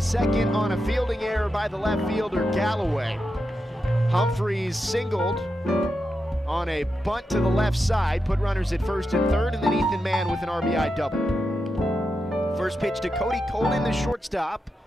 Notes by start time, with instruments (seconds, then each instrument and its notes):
Already playing: upright bass F1, grand piano C5
0.19 grand piano G3 A3 C4 D4 A4
0.36 upright bass A1, grand piano C5
0.85 upright bass C2, grand piano C5
1.19 grand piano A4, muted upright bass stroke
1.35 upright bass D2
1.85 upright bass F2, grand piano G3 A3 C4 D#4
2.18 muted upright bass stroke
2.34 upright bass G2, grand piano G3 A3 C4 D#4 C5
2.84 upright bass A2
3.19 grand piano A4
3.34 upright bass B2, grand piano C5
3.83 upright bass A#2, grand piano C5
4.18 grand piano A#4
4.32 upright bass A2
4.83 upright bass G2
4.87 grand piano A4
5.19 grand piano A#4
5.32 upright bass F2, grand piano C5
5.65 grand piano F3 G3 A#3 C#4 D5
5.83 upright bass D#2, grand piano C#5
6.32 upright bass C#2
6.82 upright bass C2
7.15 muted upright bass stroke
7.30 upright bass A#1, grand piano F3 G3 A#3 C#4
7.81 upright bass F1
8.30 upright bass G1
8.80 upright bass C2, grand piano A4
9.12 grand piano G3 A3 C4 D4 C5
9.30 upright bass D2, grand piano F5
9.62 grand piano F3 A3 A#3 D4
9.66 grand piano A5
9.79 upright bass G2, grand piano A#5
10.13 grand piano A5
10.29 upright bass E2, grand piano G5
10.61 grand piano E3 G#3 A#3 C#4 F5
10.78 upright bass F#2, grand piano E5
11.12 grand piano E3 G#3 A#3 C#4, muted upright bass stroke
11.29 upright bass G#2
11.77 upright bass F2, grand piano D3 G3 A3 C4 A4 C5 E5
12.31 grand piano A4 D5
12.78 upright bass C2, grand piano A4 C5 E5
13.13 grand piano F5
13.30 grand piano G5
13.61 grand piano C#3 D3 F#3 A3 A5
13.66 grand piano D5 F#5
13.77 upright bass B1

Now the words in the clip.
second on a fielding error by the left fielder Galloway. Humphreys singled on a bunt to the left side, put runners at first and third, and then Ethan Mann with an RBI double. First pitch to Cody Colden, the shortstop,